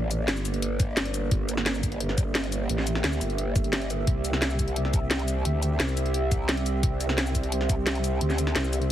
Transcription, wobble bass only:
0.00 0.27 A1 loud
0.28 1.30 G1 loud
1.31 2.68 G1 loud
2.69 3.02 A1 loud
3.04 3.20 D2 loud
3.21 4.06 G1 loud
4.07 5.44 C2 loud
5.45 5.78 D2 loud
5.80 6.82 C2 loud
6.83 8.20 C2 loud
8.21 8.54 D2 loud
8.56 8.92 C2 loud

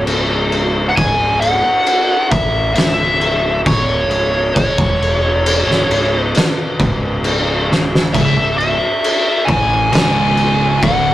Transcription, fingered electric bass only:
0.00 0.92 C#1 loud
0.97 1.17 C#1 medium
1.18 1.60 C#1 medium
2.31 2.73 A1 medium
2.75 3.61 C#1 medium
3.65 4.07 D1 loud
4.08 4.51 C#1 medium
4.78 5.63 E1 medium
5.66 5.87 C#1 medium
5.89 6.31 C#1 medium
6.80 8.10 C#1 loud
8.14 8.35 C#1 medium
8.36 8.77 C#1 medium
9.49 9.90 A1 medium
9.92 10.78 C#1 medium
10.83 11.13 D1 medium

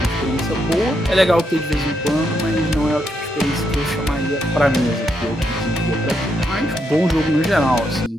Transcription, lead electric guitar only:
0.04 0.36 A4 medium
0.38 0.72 G4 medium
0.72 1.03 A4 medium
1.04 1.40 A4 medium
1.38 1.71 C5 medium
1.72 2.76 C5 loud
2.73 3.05 A4 medium
3.06 3.39 G4 medium
3.39 3.71 A4 medium
3.72 4.08 A4 medium
4.07 4.54 C5 medium
4.59 4.73 C5 loud
4.74 5.21 D5 medium
5.40 5.73 C5 loud
5.74 6.06 C5 loud
6.09 6.18 D5 loud
6.40 6.75 C5 loud
6.75 7.07 E5 medium
7.10 7.80 C5 loud
7.80 8.06 B4 loud

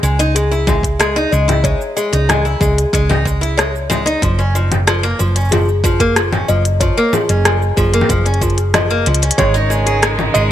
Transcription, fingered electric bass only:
0.03 1.25 C#2 medium
1.33 1.73 C#2 loud
2.13 2.54 C#2 medium
2.61 2.84 C#2 medium
2.93 4.15 C#2 medium
4.22 5.12 F#1 loud
5.20 6.41 F#1 medium
6.49 6.90 F#1 medium
7.29 7.70 F#1 medium
7.77 8.00 F#1 medium
8.09 9.06 F#1 medium
9.07 9.30 C#2 medium
9.38 10.28 G#1 loud
10.35 10.51 G#1 medium

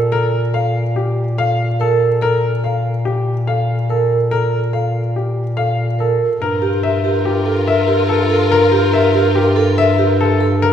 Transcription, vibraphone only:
0.12 0.39 A4 medium
0.54 0.81 A4 medium
1.38 1.65 A4 medium
1.80 2.07 A#4 medium
2.22 2.49 A4 medium
2.63 2.91 A4 medium
3.48 3.75 A4 medium
3.89 4.17 A#4 medium
4.31 4.59 A4 medium
4.73 5.01 A4 medium
5.57 5.84 A4 medium
5.99 6.26 A#4 medium
6.62 6.89 G4 medium
7.04 7.31 G4 medium
7.46 7.73 A4 medium
7.88 8.15 G4 medium
8.30 8.57 A4 medium
8.72 8.99 G4 medium
9.14 9.41 G4 medium
9.56 9.83 A4 loud
9.98 10.25 G4 medium
10.41 10.67 A4 medium

